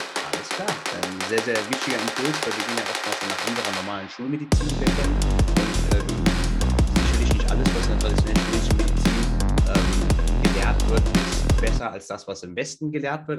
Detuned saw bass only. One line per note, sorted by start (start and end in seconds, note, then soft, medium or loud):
4.52 5.03 E1 medium
5.04 5.55 G1 loud
5.74 6.60 E1 loud
6.61 7.30 B1 loud
7.31 7.82 E1 loud
7.83 8.34 G1 medium
8.53 9.39 E1 medium
9.40 9.91 G1 loud
9.93 10.09 G1 loud
10.10 10.61 E1 loud
10.62 11.13 G1 medium
11.32 11.80 E1 loud